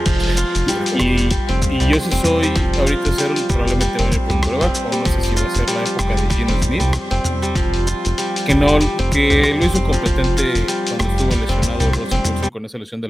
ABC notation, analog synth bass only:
X:1
M:4/4
L:1/16
Q:"Swing 16ths" 1/4=96
K:Cphr
V:1 name="Analog synth bass" clef=bass
F,,,2 z F,,, z2 F,,,2 z F,,, z C,, z F,,, z2 | F,,,2 z F,,, z2 F,,,2 z F,,, z C,, z F,,, z2 | F,,,2 z F,,, z2 F,,,2 z F,,, z C,, z F,,, z2 | F,,,2 z F,,, z2 F,,,2 z F,,, z C,, z F,,,2 z |
F,,,2 z F,,, z2 F,,,2 z F,,, z C,, z F,,, z2 |]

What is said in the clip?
Sí, y, y, yo si soy ahorita Seattle, probablemente va a ir por un coreback, o no sé si va a ser la época de Gino Smith que no, que lo hizo competente cuando estuvo lesionado Russell Wilson con esa lesión de